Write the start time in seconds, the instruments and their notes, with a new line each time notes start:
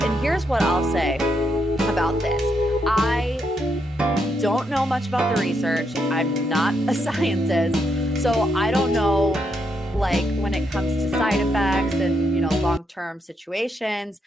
0.00 tonewheel organ C#2, hollow-body jazz guitar E3 B3 D4 G#4, ride
0.59 tonewheel organ B1 B3 E4, hollow-body jazz guitar E3 B3 D4 G#4, snare, hi-hat pedal, ride
1.02 tonewheel organ D4 F#4
1.19 tonewheel organ A1 E4 G#4, hollow-body jazz guitar A3 C#4 G#4 B4, ride
1.78 tonewheel organ G#1 A4, hollow-body jazz guitar A3 C#4 G#4 B4, snare, hi-hat pedal, ride
1.82 tonewheel organ E4
2.20 tonewheel organ G#4 B4, ride
2.37 tonewheel organ B1, ride
2.83 tonewheel organ E4 G#4
2.96 tonewheel organ C#2 G#4, snare, hi-hat pedal, ride
3.02 tonewheel organ E4 A4
3.38 tonewheel organ C#2, ride
3.43 tonewheel organ F#4 A4
3.57 tonewheel organ D2 D4 F4, ride
3.99 hollow-body jazz guitar D3 G3 C4 F4, tonewheel organ B3 D4
4.16 tonewheel organ A2, snare, hi-hat pedal, ride
4.58 ride
4.75 tonewheel organ G2, ride
5.18 hollow-body jazz guitar G3 B3 F4 A4
5.33 tonewheel organ B2 C4, snare, hi-hat pedal, ride
5.39 tonewheel organ A3 C#4
5.76 tonewheel organ B3 D4, ride
5.95 tonewheel organ C3 B3 C#4 D4, hollow-body jazz guitar E4 A4, ride
6.35 tonewheel organ C3, ride
6.54 tonewheel organ A2 A3 C#4, snare, hi-hat pedal, ride
6.95 tonewheel organ B3 D4, ride
7.13 tonewheel organ G2, ride
7.17 tonewheel organ C4 E4
7.73 tonewheel organ D2, snare, hi-hat pedal, ride
7.77 tonewheel organ B3 D4
8.15 ride
8.33 tonewheel organ D#2 D#4 F#4, ride
8.75 tonewheel organ E4 G#4, snare, ride
8.92 tonewheel organ C#2, hi-hat pedal
9.33 tonewheel organ C#2, hollow-body jazz guitar F#3 A3 C4, ride
9.51 tonewheel organ G#1, ride
9.94 kick
10.10 tonewheel organ C2 C#4, snare, hi-hat pedal, ride
10.16 tonewheel organ A3 D4
10.53 tonewheel organ C4 D#4, ride
10.71 tonewheel organ C#2 B3 D#4, ride
11.12 tonewheel organ C#2, hollow-body jazz guitar F#3 B3 E4
11.31 tonewheel organ B1 G#3 C#4, snare, hi-hat pedal, ride
11.72 hollow-body jazz guitar F#3 B3 E4, ride
11.90 tonewheel organ E2 C#4 E4, ride
12.50 tonewheel organ C#2 D#4 F#4, snare, hi-hat pedal, ride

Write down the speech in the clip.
And here's what i'll say about this. I don't know much about the research. I'm not a scientist. So i don't know like when it comes to side effects and you know long-term situations.